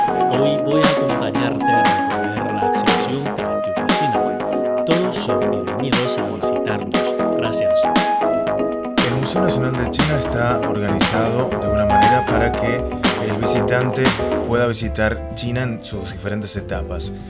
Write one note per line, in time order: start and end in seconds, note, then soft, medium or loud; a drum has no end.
0.00 0.11 G#5 loud
0.07 0.29 F#1 medium
0.07 0.66 B3 medium
0.07 0.66 F#4 medium
0.07 0.66 G#4 medium
0.07 0.66 D#5 medium
0.07 0.34 F#5 loud
0.07 muted clean electric guitar stroke soft
0.07 kick loud
0.07 closed hi-hat medium
0.20 0.31 F#4 medium
0.20 closed hi-hat medium
0.33 0.60 G#1 loud
0.33 0.43 D#4 medium
0.33 0.70 D#5 loud
0.33 kick loud
0.33 closed hi-hat medium
0.46 closed hi-hat soft
0.59 0.79 D#2 medium
0.59 muted clean electric guitar stroke soft
0.59 closed hi-hat medium
0.71 0.81 D#4 medium
0.71 1.07 C#5 medium
0.71 closed hi-hat medium
0.84 muted clean electric guitar stroke soft
0.84 snare loud
0.84 clap medium
0.84 closed hi-hat medium
0.96 1.05 B3 medium
0.96 1.07 C#4 medium
0.96 1.05 F#4 medium
0.96 1.05 G#4 medium
0.96 1.05 D#5 medium
0.96 closed hi-hat soft
1.09 1.30 C#2 loud
1.09 1.20 B3 medium
1.09 1.60 C#4 medium
1.09 1.60 E4 medium
1.09 1.60 B4 medium
1.09 1.61 D#5 medium
1.09 kick medium
1.09 open hi-hat medium
1.22 closed hi-hat medium
1.35 1.75 C#2 loud
1.35 1.45 C#4 medium
1.35 kick loud
1.35 closed hi-hat medium
1.47 muted clean electric guitar stroke soft
1.47 closed hi-hat soft
1.60 1.71 B3 medium
1.60 2.08 G#5 loud
1.60 closed hi-hat medium
1.73 1.94 B1 medium
1.73 2.31 C#4 medium
1.73 2.31 E4 medium
1.73 2.31 B4 medium
1.73 2.31 D#5 medium
1.73 closed hi-hat medium
1.86 snare loud
1.86 clap loud
1.86 closed hi-hat medium
1.99 2.09 C#4 medium
1.99 closed hi-hat medium
2.11 2.32 G#2 medium
2.11 2.35 F#5 loud
2.11 muted clean electric guitar stroke soft
2.11 kick medium
2.11 clap medium
2.11 closed hi-hat medium
2.24 2.34 D#4 medium
2.24 closed hi-hat soft
2.37 2.57 G#1 loud
2.37 2.47 B3 medium
2.37 3.09 G#5 loud
2.37 kick loud
2.37 closed hi-hat loud
2.50 muted clean electric guitar stroke soft
2.50 closed hi-hat soft
2.62 2.78 B3 medium
2.62 2.79 G#4 medium
2.62 2.79 A#4 medium
2.62 2.79 F#5 medium
2.62 closed hi-hat medium
2.74 2.85 G#1 medium
2.74 2.85 G#3 medium
2.74 closed hi-hat soft
2.87 2.98 F#1 medium
2.87 2.98 F#3 medium
2.87 3.28 B3 medium
2.87 3.29 G#4 medium
2.87 3.29 A#4 medium
2.87 3.29 F#5 medium
2.87 snare loud
2.87 clap medium
2.87 closed hi-hat medium
3.00 3.10 G#1 medium
3.00 closed hi-hat medium
3.12 muted clean electric guitar stroke soft
3.12 kick medium
3.12 open hi-hat medium
3.25 3.36 G#1 medium
3.25 3.36 G#3 medium
3.25 kick medium
3.25 closed hi-hat medium
3.38 3.59 G#1 loud
3.38 3.48 G#3 medium
3.38 3.79 D#5 loud
3.38 kick loud
3.38 closed hi-hat medium
3.64 muted clean electric guitar stroke soft
3.64 closed hi-hat medium
3.76 3.87 G#1 loud
3.76 3.87 B3 medium
3.76 4.17 G#5 loud
3.76 closed hi-hat medium
3.89 4.05 B3 medium
3.89 4.06 F#4 medium
3.89 4.06 G#4 medium
3.89 4.06 D#5 medium
3.89 snare loud
3.89 closed hi-hat medium
4.02 closed hi-hat soft
4.14 4.36 G#1 medium
4.14 4.39 B3 medium
4.14 4.25 D#4 medium
4.14 4.39 F#4 medium
4.14 4.39 G#4 medium
4.14 4.39 D#5 medium
4.14 4.42 F#5 loud
4.14 closed hi-hat medium
4.27 closed hi-hat soft
4.40 4.61 G#1 medium
4.40 5.17 D#5 medium
4.40 kick medium
4.40 closed hi-hat medium
4.52 4.77 B3 medium
4.52 4.63 C#4 medium
4.52 4.77 F#4 medium
4.52 4.78 G#4 medium
4.52 4.78 D#5 medium
4.52 closed hi-hat soft
4.65 muted clean electric guitar stroke soft
4.65 closed hi-hat medium
4.78 4.88 B3 medium
4.78 closed hi-hat soft
4.90 5.15 B3 medium
4.90 5.15 F#4 medium
4.90 5.16 G#4 medium
4.90 5.16 D#5 medium
4.90 snare loud
4.90 closed hi-hat medium
5.04 5.14 B1 medium
5.16 5.26 E1 medium
5.16 5.26 G#3 medium
5.16 kick loud
5.16 closed hi-hat medium
5.28 5.39 F#1 medium
5.28 5.78 B3 loud
5.28 5.79 F#4 medium
5.28 5.79 G#4 medium
5.28 5.79 D#5 loud
5.28 closed hi-hat medium
5.42 5.62 G#1 medium
5.42 5.52 G#3 medium
5.42 kick loud
5.42 closed hi-hat medium
5.67 5.88 G#1 loud
5.67 muted clean electric guitar stroke soft
5.67 closed hi-hat medium
5.79 5.90 B3 medium
5.79 closed hi-hat medium
5.92 snare loud
5.92 closed hi-hat medium
6.05 6.30 B3 medium
6.05 6.30 F#4 medium
6.05 6.30 G#4 medium
6.05 6.30 D#5 medium
6.05 closed hi-hat soft
6.18 6.39 G#1 medium
6.18 6.28 D#4 medium
6.18 closed hi-hat medium
6.30 closed hi-hat medium
6.42 6.76 B3 medium
6.42 6.76 F#4 medium
6.42 6.76 G#4 medium
6.42 6.77 D#5 loud
6.42 kick loud
6.42 closed hi-hat medium
6.56 6.66 C#4 medium
6.56 closed hi-hat soft
6.69 6.90 G#1 medium
6.69 muted clean electric guitar stroke soft
6.69 kick medium
6.69 closed hi-hat medium
6.81 6.92 B3 medium
6.81 closed hi-hat soft
6.94 7.18 B3 medium
6.94 7.19 F#4 medium
6.94 7.20 G#4 medium
6.94 7.18 D#5 loud
6.94 muted clean electric guitar stroke soft
6.94 snare loud
6.94 closed hi-hat medium
7.07 7.17 B3 medium
7.19 7.61 E1 loud
7.19 7.30 G#3 medium
7.19 7.80 B3 loud
7.19 7.80 E4 medium
7.19 7.26 G4 medium
7.19 7.81 D#5 loud
7.19 kick medium
7.19 closed hi-hat medium
7.25 7.83 G#4 medium
7.32 closed hi-hat medium
7.45 7.55 E4 medium
7.45 7.86 D#5 loud
7.45 kick loud
7.45 closed hi-hat medium
7.70 muted clean electric guitar stroke soft
7.70 closed hi-hat medium
7.82 7.94 E1 loud
7.82 7.93 B3 medium
7.82 8.22 G#5 loud
7.82 closed hi-hat medium
7.96 8.12 B3 medium
7.96 8.12 E4 medium
7.96 8.13 G#4 medium
7.96 8.13 D#5 medium
7.96 snare loud
7.96 closed hi-hat medium
8.08 closed hi-hat soft
8.21 8.42 G#1 medium
8.21 8.46 B3 medium
8.21 8.31 D#4 medium
8.21 8.46 E4 medium
8.21 8.46 G#4 medium
8.21 8.46 D#5 medium
8.21 8.49 E5 loud
8.21 closed hi-hat medium
8.34 closed hi-hat soft
8.47 8.67 G#1 loud
8.47 9.23 D#5 medium
8.47 kick loud
8.47 closed hi-hat loud
8.59 8.84 B3 medium
8.59 8.69 C#4 medium
8.59 8.84 E4 medium
8.59 8.84 G#4 medium
8.59 8.85 D#5 medium
8.59 closed hi-hat soft
8.72 muted clean electric guitar stroke soft
8.72 closed hi-hat medium
8.84 8.95 B3 medium
8.84 closed hi-hat medium
8.97 9.22 B3 medium
8.97 9.22 E4 medium
8.97 9.23 G#4 medium
8.97 9.23 D#5 medium
8.97 snare loud
8.97 closed hi-hat medium
9.11 9.21 G#1 medium
9.22 9.33 E1 loud
9.22 9.33 G#3 medium
9.22 kick medium
9.22 closed hi-hat medium
9.35 9.46 F#1 medium
9.35 9.85 B3 loud
9.35 9.85 E4 medium
9.35 9.86 G#4 medium
9.35 9.86 D#5 loud
9.35 closed hi-hat medium
9.48 9.69 E1 medium
9.48 9.58 G#3 medium
9.48 kick loud
9.48 closed hi-hat medium
9.61 closed hi-hat soft
9.74 9.95 E1 loud
9.74 muted clean electric guitar stroke soft
9.74 closed hi-hat medium
9.86 9.97 B3 medium
9.86 closed hi-hat medium
9.99 snare loud
9.99 closed hi-hat medium
10.12 10.37 B3 medium
10.12 10.37 E4 medium
10.12 10.37 G#4 medium
10.12 10.37 D#5 medium
10.12 closed hi-hat soft
10.25 10.45 E1 medium
10.25 10.35 D#4 medium
10.25 closed hi-hat medium
10.37 closed hi-hat medium
10.50 10.83 B3 medium
10.50 10.83 E4 medium
10.50 10.83 G#4 medium
10.50 10.83 D#5 medium
10.50 kick medium
10.50 closed hi-hat medium
10.63 10.73 E2 medium
10.63 10.73 C#4 medium
10.63 closed hi-hat soft
10.76 muted clean electric guitar stroke soft
10.76 kick medium
10.76 closed hi-hat medium
10.88 10.99 E2 loud
10.88 10.98 B3 medium
10.88 closed hi-hat soft
11.01 11.13 B4 medium
11.01 11.13 G#5 medium
11.01 muted clean electric guitar stroke soft
11.01 snare loud
11.01 closed hi-hat medium
11.14 11.24 E2 medium
11.14 11.24 B3 medium
11.14 11.26 A#4 medium
11.14 11.26 F#5 medium
11.14 closed hi-hat soft
11.26 11.36 G#3 medium
11.26 11.39 G#4 medium
11.26 11.38 E5 medium
11.26 kick medium
11.26 open hi-hat medium
11.39 11.49 F#1 medium
11.39 11.64 F#4 medium
11.39 11.63 D#5 medium
11.39 kick medium
11.39 closed hi-hat medium
11.51 11.72 G#1 medium
11.51 11.62 G#3 medium
11.51 11.88 D#5 loud
11.51 kick loud
11.51 closed hi-hat medium
11.77 muted clean electric guitar stroke soft
11.77 closed hi-hat medium
11.90 12.00 G#1 loud
11.90 12.00 B3 medium
11.90 12.30 G#5 loud
11.90 closed hi-hat medium
12.02 12.19 B3 medium
12.02 12.19 F#4 soft
12.02 12.19 G#4 medium
12.02 12.19 D#5 medium
12.02 snare loud
12.02 clap medium
12.02 closed hi-hat medium
12.15 closed hi-hat soft
12.27 12.49 G#1 loud
12.27 12.53 B3 medium
12.27 12.38 D#4 medium
12.27 12.53 F#4 medium
12.27 12.53 G#4 medium
12.27 12.53 D#5 medium
12.27 12.55 F#5 loud
12.27 clap medium
12.27 closed hi-hat medium
12.40 closed hi-hat soft
12.54 12.74 G#1 loud
12.54 13.30 D#5 medium
12.54 kick loud
12.54 closed hi-hat medium
12.66 12.91 B3 medium
12.66 12.76 C#4 medium
12.66 12.91 F#4 medium
12.66 12.91 G#4 medium
12.66 12.91 D#5 medium
12.66 closed hi-hat soft
12.79 muted clean electric guitar stroke soft
12.79 closed hi-hat medium
12.91 13.02 B3 medium
12.91 closed hi-hat soft
13.04 13.29 B3 medium
13.04 13.29 F#4 medium
13.04 13.29 G#4 medium
13.04 13.30 D#5 medium
13.04 snare loud
13.04 clap medium
13.04 closed hi-hat medium
13.17 13.28 B1 medium
13.29 13.40 E1 medium
13.29 13.40 G#3 medium
13.29 kick medium
13.29 closed hi-hat medium
13.42 13.53 F#1 loud
13.42 13.92 B3 loud
13.42 13.92 F#4 medium
13.42 13.92 G#4 medium
13.42 13.92 D#5 medium
13.42 closed hi-hat medium
13.55 13.76 G#1 loud
13.55 13.65 G#3 loud
13.55 kick loud
13.55 closed hi-hat medium
13.81 14.01 G#1 loud
13.81 muted clean electric guitar stroke soft
13.81 closed hi-hat medium
13.93 14.04 B3 medium
13.93 closed hi-hat medium
14.06 snare loud
14.06 clap loud
14.06 closed hi-hat medium
14.18 14.43 B3 medium
14.18 14.44 F#4 medium
14.18 14.44 G#4 medium
14.18 14.44 D#5 medium
14.18 closed hi-hat soft
14.31 14.52 G#1 medium
14.31 14.42 D#4 medium
14.31 closed hi-hat medium
14.44 closed hi-hat soft